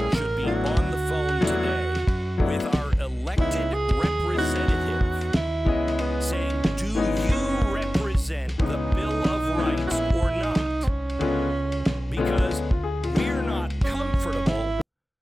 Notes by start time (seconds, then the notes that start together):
Already playing: G#4
0.12 A1 A#4, snare, hi-hat pedal, ride
0.43 F#3 A3 B3 D4 E4
0.47 F#4
0.65 snare, ride
0.77 D2, kick, ride
1.29 ride
1.41 E2 F#3 A3 B3 D4 E4, snare, hi-hat pedal, ride
1.95 snare, ride
2.08 F#2, kick, ride
2.38 F#3 A3 B3 D4 E4, kick
2.60 muted fingered electric bass stroke, ride
2.73 C2, snare, hi-hat pedal, ride
2.93 kick
3.27 ride
3.37 C#2 E3 G#3 B3 C#4 D#4, kick, ride
3.41 E4
3.74 G#4
3.89 kick, ride
4.03 D#2, snare, hi-hat pedal, ride
4.35 G#3 B3 C#4 D#4 E4 F#4
4.55 ride
4.68 E2, kick, ride
5.01 kick
5.21 ride
5.33 D#2 E4, snare, hi-hat pedal, ride
5.65 C#2 E3 G#3 B3 C#4 D#5, kick
5.87 snare, ride
5.99 B3, ride
6.33 C#4
6.50 ride
6.64 G#1, snare, hi-hat pedal, ride
6.95 E3 G#3 B3 C#4 D#4
7.17 snare, ride
7.29 F#1 C#4, kick, ride
7.62 kick
7.82 ride
7.94 C2, snare, hi-hat pedal, ride
8.15 kick
8.48 snare, ride
8.58 C#2 E3 G#3 B3 C#4 D#4, kick, ride
8.92 kick
9.11 ride
9.24 B1, snare, hi-hat pedal, ride
9.56 E3 G#3 B3 C#4 D#4, snare
9.66 E4
9.77 snare, ride
9.87 F#4, ride
9.91 A#1 E4
10.10 kick
10.23 kick
10.43 D#4, ride
10.55 C2, snare, hi-hat pedal, ride
10.84 C4, kick
10.88 C#4
11.10 ride
11.19 C#2 D3 G#3 B3 C#4 F4, ride
11.72 ride
11.85 B1, snare, hi-hat pedal, ride
12.17 D3 G#3 B3 C#4 F4
12.38 kick, ride
12.51 D2, ride
12.71 F4, kick
12.83 G#4
13.03 F4, ride
13.15 C#2 D#3 G#3 A#3 B3 F4, snare, hi-hat pedal, ride
13.70 ride
13.81 F#1 C#4, kick, ride
14.14 kick
14.33 ride
14.46 G#1 E4, snare, hi-hat pedal, ride
14.78 E3